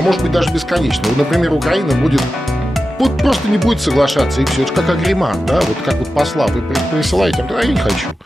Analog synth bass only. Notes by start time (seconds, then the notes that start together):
0.19 B1
0.76 B1
1.33 B1
1.90 B1
2.48 B1
3.05 D2
3.62 D2
4.19 D2
4.76 E2
5.33 E2
5.91 E2
6.47 E2
7.05 E2
7.62 B1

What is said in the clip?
может быть даже бесконечно. Вот, например, Украина будет вот просто не будет соглашаться, и все. Это как агриман, да, вот как вот посла вы присылаете, а я не хочу,